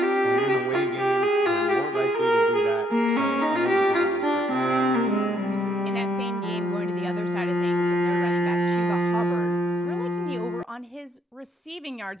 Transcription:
viola
0.02 G4
0.38 G#4
0.49 G4
0.74 F4
0.98 G4
1.23 G#4
1.46 F4
1.69 G4
1.94 G#4
2.17 A#4
2.55 G#4
2.91 A#3
3.17 C#4
3.42 D#4
3.55 F4
3.68 G4
3.94 F4
4.23 D4
4.51 C3 C4
4.96 A#3
5.10 G#3
5.41 G3
6.46 F3

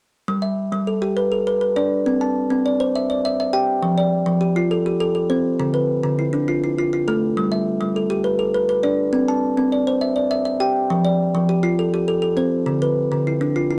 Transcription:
kalimba
0.28 G3
0.42 E5
0.72 G3
0.87 A4
1.02 G4
1.17 B4
1.32 A4
1.47 B4
1.61 B4
1.76 D4 D5
2.06 C4
2.21 A5
2.50 C4
2.66 D5
2.80 C5
2.96 E5
3.10 D5
3.25 E5
3.40 E5
3.53 G4 G5
3.83 F3
3.98 D5
4.26 F3
4.41 G4
4.56 F4
4.71 A4
4.86 G4
5.00 A4
5.15 A4
5.30 C4 C5
5.60 D3
5.74 B4
6.03 D3
6.19 E4
6.33 D4
6.48 F4
6.64 E4
6.78 F4
6.93 F4
7.08 A3 A4
7.37 G3
7.52 E5
7.81 G3
7.96 A4
8.10 G4
8.24 B4
8.39 A4
8.54 B4
8.69 B4
8.83 D4 D5
9.13 C4
9.28 A5
9.57 C4
9.72 D5
9.87 C5
10.01 E5
10.16 D5
10.31 E5
10.45 E5
10.60 G4 G5
10.90 F3
11.05 D5
11.35 F3
11.49 G4
11.63 F4
11.79 A4
11.94 G4
12.08 A4
12.22 A4
12.37 C4 C5
12.66 D3
12.82 B4
13.12 D3
13.27 E4
13.41 D4
13.56 F4
13.71 E4

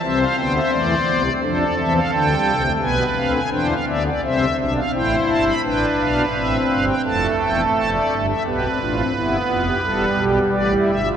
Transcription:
pipe organ
0.02 C2 C3 C4 C5 E5
0.20 F5
0.37 D2 D3 B3 G5
0.55 E5
0.72 E2 E3 A3 D5
1.07 C2 C3 B3
1.25 C4
1.42 F2 F3 D4 A4 C5
1.60 D5
1.78 E2 E3 C4 E5
1.95 F5
2.12 D2 D3 D4 G5
2.31 G3
2.47 C2 C3
2.64 A3
2.81 B1 B2 B3 B4 G#5
3.16 D2 D3 C4 F5
3.34 G#5
3.51 E2 E3 D4 C5 G5
3.69 F5
3.87 D2 D3 B3 D5 E5
4.06 D5
4.23 C2 C3 C4 C5 E5
4.58 B1 B2 D4 E5
4.76 F5
4.93 A1 A2 E4 C5 G5
5.29 G1 G2 A5
5.46 B5
5.63 A1 A2 D4 B4 G5
5.99 B1 B2 F5
6.34 A1 A2 C4 E5
6.69 G1 G2 F5
6.86 G5
7.04 F1 F2 A3 A4 A5
7.39 E1 E2 G5
7.74 F1 F2 A5
7.92 D5
8.10 G1 G2
8.28 E5
8.45 B1 B2 B3 G4 B4
8.63 C4
8.80 A1 A2 D4 F4
8.97 C4
9.14 G1 G2 B3 E4
9.49 F1 F2 F4
9.66 G4
9.83 E1 E2 G3 A4
10.17 B1 B2 G4
10.51 A1 A2 B4 D5
10.69 E4
10.87 G1 G2 E5
11.04 F4

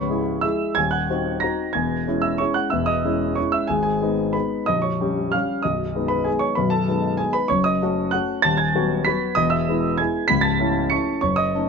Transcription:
grand piano
Already playing: C#1 C#2 C#5 C#6
0.10 G#3 E4 G#4
0.41 G#3 E4 G#4 E5 E6
0.75 D#1 D#2 G#5 G#6
0.91 F#5 F#6
1.10 C4 D#4 F#4
1.40 C4 D#4 F#4 A#5 A#6
1.73 E1 E2 G#5 G#6
2.07 G#3 C#4 E4
2.22 E5 E6
2.38 G#3 C#4 E4 C#5 C#6
2.54 F#5 F#6
2.70 E1 E2 E5 E6
2.86 D#5 D#6
3.05 G#3 C#4 E4
3.35 G#3 C#4 E4 C#5 C#6
3.52 E5 E6
3.67 G#1 G#2 G#4 G#5
3.83 G#4 G#5
4.01 G#3 B3 D#4
4.33 G#3 B3 D#4 B4 B5
4.66 A#0 A#1 D#5 D#6
4.82 C#5 C#6
5.01 G3 C#4 G4
5.32 G3 C#4 G4 F5 F6
5.63 B0 B1 D#5 D#6
5.95 G#3 B3 D#4
6.08 B4 B5
6.24 G#3 B3 D#4 G#4 G#5
6.39 C#5 C#6
6.55 B0 B1 B4 B5
6.70 A4 A5
6.88 G#3 B3 D#4
7.17 G#3 B3 D#4 G#4 G#5
7.33 B4 B5
7.48 F#1 F#2 C#5 C#6
7.64 D#5 D#6
7.82 A3 C#4 F#4
8.11 A3 C#4 F#4 F#5 F#6
8.42 D#1 D#2 A5 A6
8.57 G#5 G#6
8.75 F#3 B3 F#4
9.04 F#3 B3 F#4 B5 B6
9.35 E1 E2 D#5 D#6
9.50 E5 E6
9.69 G#3 B3 E4
9.98 G#3 B3 E4 G#5 G#6
10.28 C#1 C#2 B5 B6
10.41 A5 A6
10.59 A3 C#4 E4
10.90 A3 C#4 E4 C#6 C#7
11.21 F#1 F#2 C#5 C#6
11.36 D#5 D#6
11.55 A3 C#4 D#4

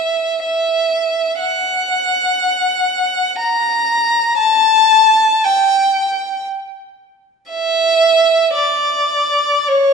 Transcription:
violin
Already playing: E5
0.44 E5
1.40 F#5
3.39 A#5
4.38 A5
5.44 G5
7.50 E5
8.55 D5
9.68 C#5

